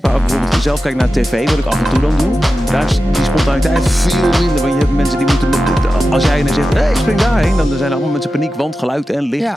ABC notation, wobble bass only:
X:1
M:4/4
L:1/16
Q:"Swing 16ths" 1/4=126
K:Fm
V:1 name="Wobble bass" clef=bass
z8 E,,,2 z6 | z2 A,,,4 z2 E,,,2 z3 A,,,3 | z8 E,,,2 z6 | z2 A,,,4 z4 A,,,2 F,,,2 z2 |
z16 |]